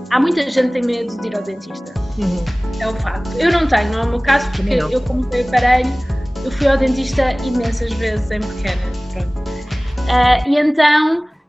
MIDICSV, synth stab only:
0, 0, Header, 1, 2, 480
1, 0, Start_track
1, 0, Key_signature, 3, "minor"
1, 0, Tempo, 517241
1, 1819, Time_signature, 4, 2, 24, 8
1, 9693, End_track
2, 0, Start_track
2, 0, Title_t, "Synth stab"
2, 0, Program_c, 0, 62
2, 138, Note_on_c, 0, 54, 87
2, 139, Note_on_c, 0, 59, 80
2, 140, Note_on_c, 0, 61, 80
2, 141, Note_on_c, 0, 64, 78
2, 142, Note_on_c, 0, 71, 100
2, 326, Note_off_c, 0, 54, 0
2, 326, Note_off_c, 0, 59, 0
2, 327, Note_off_c, 0, 61, 0
2, 327, Note_off_c, 0, 64, 0
2, 328, Note_off_c, 0, 71, 0
2, 522, Note_on_c, 0, 54, 99
2, 523, Note_on_c, 0, 59, 90
2, 524, Note_on_c, 0, 61, 92
2, 525, Note_on_c, 0, 64, 90
2, 526, Note_on_c, 0, 71, 106
2, 968, Note_off_c, 0, 54, 0
2, 968, Note_off_c, 0, 59, 0
2, 969, Note_off_c, 0, 61, 0
2, 969, Note_off_c, 0, 64, 0
2, 970, Note_off_c, 0, 71, 0
2, 1002, Note_on_c, 0, 54, 74
2, 1003, Note_on_c, 0, 59, 64
2, 1004, Note_on_c, 0, 61, 62
2, 1005, Note_on_c, 0, 64, 66
2, 1006, Note_on_c, 0, 68, 78
2, 1079, Note_off_c, 0, 54, 0
2, 1079, Note_off_c, 0, 59, 0
2, 1080, Note_off_c, 0, 61, 0
2, 1080, Note_off_c, 0, 64, 0
2, 1081, Note_off_c, 0, 68, 0
2, 1096, Note_on_c, 0, 54, 88
2, 1098, Note_on_c, 0, 59, 87
2, 1098, Note_on_c, 0, 61, 79
2, 1099, Note_on_c, 0, 64, 82
2, 1101, Note_on_c, 0, 71, 102
2, 1221, Note_off_c, 0, 54, 0
2, 1222, Note_off_c, 0, 59, 0
2, 1222, Note_off_c, 0, 61, 0
2, 1223, Note_off_c, 0, 64, 0
2, 1223, Note_off_c, 0, 71, 0
2, 1242, Note_on_c, 0, 54, 81
2, 1243, Note_on_c, 0, 59, 75
2, 1244, Note_on_c, 0, 61, 74
2, 1245, Note_on_c, 0, 64, 72
2, 1246, Note_on_c, 0, 73, 90
2, 1328, Note_off_c, 0, 54, 0
2, 1329, Note_off_c, 0, 59, 0
2, 1330, Note_off_c, 0, 61, 0
2, 1330, Note_off_c, 0, 64, 0
2, 1331, Note_off_c, 0, 73, 0
2, 1577, Note_on_c, 0, 54, 77
2, 1579, Note_on_c, 0, 59, 68
2, 1579, Note_on_c, 0, 61, 70
2, 1580, Note_on_c, 0, 64, 69
2, 1581, Note_on_c, 0, 73, 81
2, 1710, Note_off_c, 0, 54, 0
2, 1710, Note_off_c, 0, 59, 0
2, 1710, Note_off_c, 0, 61, 0
2, 1711, Note_off_c, 0, 64, 0
2, 1711, Note_off_c, 0, 73, 0
2, 1818, Note_on_c, 0, 54, 99
2, 1819, Note_on_c, 0, 57, 89
2, 1820, Note_on_c, 0, 61, 88
2, 1821, Note_on_c, 0, 64, 86
2, 1822, Note_on_c, 0, 68, 109
2, 1950, Note_off_c, 0, 54, 0
2, 1950, Note_off_c, 0, 57, 0
2, 1951, Note_off_c, 0, 61, 0
2, 1951, Note_off_c, 0, 64, 0
2, 1952, Note_off_c, 0, 68, 0
2, 2056, Note_on_c, 0, 54, 89
2, 2057, Note_on_c, 0, 57, 86
2, 2059, Note_on_c, 0, 61, 81
2, 2060, Note_on_c, 0, 64, 82
2, 2061, Note_on_c, 0, 69, 101
2, 2245, Note_off_c, 0, 54, 0
2, 2246, Note_off_c, 0, 57, 0
2, 2247, Note_off_c, 0, 61, 0
2, 2247, Note_off_c, 0, 64, 0
2, 2248, Note_off_c, 0, 69, 0
2, 2442, Note_on_c, 0, 54, 100
2, 2443, Note_on_c, 0, 57, 95
2, 2444, Note_on_c, 0, 61, 93
2, 2445, Note_on_c, 0, 64, 95
2, 2446, Note_on_c, 0, 69, 114
2, 2888, Note_off_c, 0, 54, 0
2, 2888, Note_off_c, 0, 57, 0
2, 2889, Note_off_c, 0, 61, 0
2, 2890, Note_off_c, 0, 64, 0
2, 2890, Note_off_c, 0, 69, 0
2, 2922, Note_on_c, 0, 54, 71
2, 2923, Note_on_c, 0, 57, 63
2, 2925, Note_on_c, 0, 61, 68
2, 2925, Note_on_c, 0, 64, 70
2, 2926, Note_on_c, 0, 68, 81
2, 2999, Note_off_c, 0, 54, 0
2, 2999, Note_off_c, 0, 57, 0
2, 3000, Note_off_c, 0, 61, 0
2, 3000, Note_off_c, 0, 64, 0
2, 3001, Note_off_c, 0, 68, 0
2, 3017, Note_on_c, 0, 54, 96
2, 3018, Note_on_c, 0, 57, 86
2, 3019, Note_on_c, 0, 61, 84
2, 3020, Note_on_c, 0, 64, 84
2, 3021, Note_on_c, 0, 69, 104
2, 3141, Note_off_c, 0, 54, 0
2, 3142, Note_off_c, 0, 57, 0
2, 3142, Note_off_c, 0, 61, 0
2, 3143, Note_off_c, 0, 64, 0
2, 3143, Note_off_c, 0, 69, 0
2, 3162, Note_on_c, 0, 54, 80
2, 3164, Note_on_c, 0, 57, 76
2, 3164, Note_on_c, 0, 61, 78
2, 3166, Note_on_c, 0, 64, 77
2, 3167, Note_on_c, 0, 71, 91
2, 3249, Note_off_c, 0, 54, 0
2, 3250, Note_off_c, 0, 57, 0
2, 3250, Note_off_c, 0, 61, 0
2, 3251, Note_off_c, 0, 64, 0
2, 3251, Note_off_c, 0, 71, 0
2, 3498, Note_on_c, 0, 54, 73
2, 3499, Note_on_c, 0, 57, 73
2, 3500, Note_on_c, 0, 61, 70
2, 3501, Note_on_c, 0, 64, 70
2, 3502, Note_on_c, 0, 71, 87
2, 3630, Note_off_c, 0, 54, 0
2, 3630, Note_off_c, 0, 57, 0
2, 3631, Note_off_c, 0, 61, 0
2, 3631, Note_off_c, 0, 64, 0
2, 3632, Note_off_c, 0, 71, 0
2, 3736, Note_on_c, 0, 54, 99
2, 3737, Note_on_c, 0, 57, 87
2, 3738, Note_on_c, 0, 61, 87
2, 3739, Note_on_c, 0, 64, 90
2, 3740, Note_on_c, 0, 68, 107
2, 3869, Note_off_c, 0, 54, 0
2, 3869, Note_off_c, 0, 57, 0
2, 3870, Note_off_c, 0, 61, 0
2, 3870, Note_off_c, 0, 64, 0
2, 3871, Note_off_c, 0, 68, 0
2, 3976, Note_on_c, 0, 54, 92
2, 3977, Note_on_c, 0, 57, 82
2, 3979, Note_on_c, 0, 61, 81
2, 3980, Note_on_c, 0, 64, 82
2, 3980, Note_on_c, 0, 69, 98
2, 4165, Note_off_c, 0, 54, 0
2, 4166, Note_off_c, 0, 57, 0
2, 4166, Note_off_c, 0, 61, 0
2, 4167, Note_off_c, 0, 64, 0
2, 4167, Note_off_c, 0, 69, 0
2, 4362, Note_on_c, 0, 54, 99
2, 4363, Note_on_c, 0, 57, 95
2, 4364, Note_on_c, 0, 61, 99
2, 4365, Note_on_c, 0, 64, 95
2, 4366, Note_on_c, 0, 69, 111
2, 4808, Note_off_c, 0, 54, 0
2, 4809, Note_off_c, 0, 57, 0
2, 4809, Note_off_c, 0, 61, 0
2, 4810, Note_off_c, 0, 64, 0
2, 4810, Note_off_c, 0, 69, 0
2, 4842, Note_on_c, 0, 54, 71
2, 4843, Note_on_c, 0, 57, 65
2, 4844, Note_on_c, 0, 61, 67
2, 4845, Note_on_c, 0, 64, 65
2, 4846, Note_on_c, 0, 68, 79
2, 4919, Note_off_c, 0, 54, 0
2, 4919, Note_off_c, 0, 57, 0
2, 4920, Note_off_c, 0, 61, 0
2, 4920, Note_off_c, 0, 64, 0
2, 4921, Note_off_c, 0, 68, 0
2, 4936, Note_on_c, 0, 54, 97
2, 4937, Note_on_c, 0, 57, 85
2, 4939, Note_on_c, 0, 61, 82
2, 4939, Note_on_c, 0, 64, 87
2, 4941, Note_on_c, 0, 69, 101
2, 5061, Note_off_c, 0, 54, 0
2, 5061, Note_off_c, 0, 57, 0
2, 5062, Note_off_c, 0, 61, 0
2, 5062, Note_off_c, 0, 64, 0
2, 5063, Note_off_c, 0, 69, 0
2, 5082, Note_on_c, 0, 54, 82
2, 5083, Note_on_c, 0, 57, 74
2, 5084, Note_on_c, 0, 61, 78
2, 5085, Note_on_c, 0, 64, 75
2, 5087, Note_on_c, 0, 71, 91
2, 5169, Note_off_c, 0, 54, 0
2, 5169, Note_off_c, 0, 57, 0
2, 5170, Note_off_c, 0, 61, 0
2, 5170, Note_off_c, 0, 64, 0
2, 5171, Note_off_c, 0, 71, 0
2, 5416, Note_on_c, 0, 54, 78
2, 5417, Note_on_c, 0, 57, 70
2, 5418, Note_on_c, 0, 61, 72
2, 5419, Note_on_c, 0, 64, 74
2, 5421, Note_on_c, 0, 71, 84
2, 5549, Note_off_c, 0, 54, 0
2, 5549, Note_off_c, 0, 57, 0
2, 5550, Note_off_c, 0, 61, 0
2, 5550, Note_off_c, 0, 64, 0
2, 5551, Note_off_c, 0, 71, 0
2, 5657, Note_on_c, 0, 54, 95
2, 5657, Note_on_c, 0, 57, 93
2, 5659, Note_on_c, 0, 61, 89
2, 5660, Note_on_c, 0, 64, 90
2, 5661, Note_on_c, 0, 68, 108
2, 5789, Note_off_c, 0, 54, 0
2, 5790, Note_off_c, 0, 57, 0
2, 5790, Note_off_c, 0, 61, 0
2, 5791, Note_off_c, 0, 64, 0
2, 5791, Note_off_c, 0, 68, 0
2, 5895, Note_on_c, 0, 54, 88
2, 5896, Note_on_c, 0, 57, 78
2, 5898, Note_on_c, 0, 61, 81
2, 5898, Note_on_c, 0, 64, 81
2, 5899, Note_on_c, 0, 69, 98
2, 6085, Note_off_c, 0, 54, 0
2, 6085, Note_off_c, 0, 57, 0
2, 6086, Note_off_c, 0, 61, 0
2, 6086, Note_off_c, 0, 64, 0
2, 6087, Note_off_c, 0, 69, 0
2, 6281, Note_on_c, 0, 54, 102
2, 6282, Note_on_c, 0, 57, 92
2, 6283, Note_on_c, 0, 61, 92
2, 6284, Note_on_c, 0, 64, 93
2, 6285, Note_on_c, 0, 69, 112
2, 6728, Note_off_c, 0, 54, 0
2, 6728, Note_off_c, 0, 57, 0
2, 6728, Note_off_c, 0, 61, 0
2, 6729, Note_off_c, 0, 64, 0
2, 6729, Note_off_c, 0, 69, 0
2, 6761, Note_on_c, 0, 54, 73
2, 6762, Note_on_c, 0, 57, 65
2, 6763, Note_on_c, 0, 61, 67
2, 6764, Note_on_c, 0, 64, 66
2, 6765, Note_on_c, 0, 68, 77
2, 6838, Note_off_c, 0, 54, 0
2, 6839, Note_off_c, 0, 57, 0
2, 6839, Note_off_c, 0, 61, 0
2, 6839, Note_off_c, 0, 64, 0
2, 6840, Note_off_c, 0, 68, 0
2, 6855, Note_on_c, 0, 54, 95
2, 6856, Note_on_c, 0, 57, 91
2, 6857, Note_on_c, 0, 61, 83
2, 6858, Note_on_c, 0, 64, 88
2, 6859, Note_on_c, 0, 69, 102
2, 6980, Note_off_c, 0, 54, 0
2, 6981, Note_off_c, 0, 57, 0
2, 6981, Note_off_c, 0, 61, 0
2, 6982, Note_off_c, 0, 64, 0
2, 6982, Note_off_c, 0, 69, 0
2, 7000, Note_on_c, 0, 54, 83
2, 7001, Note_on_c, 0, 57, 74
2, 7002, Note_on_c, 0, 61, 77
2, 7003, Note_on_c, 0, 64, 73
2, 7004, Note_on_c, 0, 71, 91
2, 7088, Note_off_c, 0, 54, 0
2, 7088, Note_off_c, 0, 57, 0
2, 7089, Note_off_c, 0, 61, 0
2, 7089, Note_off_c, 0, 64, 0
2, 7090, Note_off_c, 0, 71, 0
2, 7335, Note_on_c, 0, 54, 77
2, 7336, Note_on_c, 0, 57, 74
2, 7338, Note_on_c, 0, 61, 69
2, 7339, Note_on_c, 0, 64, 71
2, 7340, Note_on_c, 0, 71, 82
2, 7469, Note_off_c, 0, 54, 0
2, 7469, Note_off_c, 0, 57, 0
2, 7470, Note_off_c, 0, 61, 0
2, 7470, Note_off_c, 0, 64, 0
2, 7471, Note_off_c, 0, 71, 0
2, 7576, Note_on_c, 0, 54, 96
2, 7577, Note_on_c, 0, 57, 83
2, 7578, Note_on_c, 0, 61, 91
2, 7579, Note_on_c, 0, 64, 85
2, 7580, Note_on_c, 0, 68, 107
2, 7709, Note_off_c, 0, 54, 0
2, 7709, Note_off_c, 0, 57, 0
2, 7710, Note_off_c, 0, 61, 0
2, 7711, Note_off_c, 0, 64, 0
2, 7711, Note_off_c, 0, 68, 0
2, 7815, Note_on_c, 0, 54, 93
2, 7816, Note_on_c, 0, 57, 83
2, 7818, Note_on_c, 0, 61, 78
2, 7818, Note_on_c, 0, 64, 82
2, 7820, Note_on_c, 0, 69, 94
2, 8005, Note_off_c, 0, 54, 0
2, 8005, Note_off_c, 0, 57, 0
2, 8006, Note_off_c, 0, 61, 0
2, 8006, Note_off_c, 0, 64, 0
2, 8007, Note_off_c, 0, 69, 0
2, 8201, Note_on_c, 0, 54, 101
2, 8202, Note_on_c, 0, 57, 92
2, 8203, Note_on_c, 0, 61, 92
2, 8205, Note_on_c, 0, 64, 89
2, 8205, Note_on_c, 0, 69, 107
2, 8648, Note_off_c, 0, 54, 0
2, 8648, Note_off_c, 0, 57, 0
2, 8649, Note_off_c, 0, 61, 0
2, 8649, Note_off_c, 0, 64, 0
2, 8650, Note_off_c, 0, 69, 0
2, 8682, Note_on_c, 0, 54, 71
2, 8683, Note_on_c, 0, 57, 66
2, 8684, Note_on_c, 0, 61, 67
2, 8685, Note_on_c, 0, 64, 69
2, 8686, Note_on_c, 0, 68, 78
2, 8759, Note_off_c, 0, 54, 0
2, 8759, Note_off_c, 0, 57, 0
2, 8760, Note_off_c, 0, 61, 0
2, 8760, Note_off_c, 0, 64, 0
2, 8761, Note_off_c, 0, 68, 0
2, 8776, Note_on_c, 0, 54, 99
2, 8777, Note_on_c, 0, 57, 87
2, 8778, Note_on_c, 0, 61, 86
2, 8779, Note_on_c, 0, 64, 87
2, 8780, Note_on_c, 0, 69, 109
2, 8909, Note_off_c, 0, 54, 0
2, 8909, Note_off_c, 0, 57, 0
2, 8910, Note_off_c, 0, 61, 0
2, 8910, Note_off_c, 0, 64, 0
2, 8911, Note_off_c, 0, 69, 0
2, 9256, Note_on_c, 0, 54, 101
2, 9256, Note_on_c, 0, 59, 95
2, 9258, Note_on_c, 0, 61, 95
2, 9258, Note_on_c, 0, 64, 91
2, 9260, Note_on_c, 0, 71, 110
2, 9474, Note_off_c, 0, 54, 0
2, 9475, Note_off_c, 0, 59, 0
2, 9475, Note_off_c, 0, 61, 0
2, 9476, Note_off_c, 0, 64, 0
2, 9476, Note_off_c, 0, 71, 0
2, 9497, Note_on_c, 0, 54, 96
2, 9497, Note_on_c, 0, 59, 85
2, 9498, Note_on_c, 0, 61, 90
2, 9500, Note_on_c, 0, 64, 89
2, 9501, Note_on_c, 0, 69, 109
2, 9629, Note_off_c, 0, 54, 0
2, 9630, Note_off_c, 0, 59, 0
2, 9630, Note_off_c, 0, 61, 0
2, 9631, Note_off_c, 0, 64, 0
2, 9631, Note_off_c, 0, 69, 0
2, 9693, End_track
0, 0, End_of_file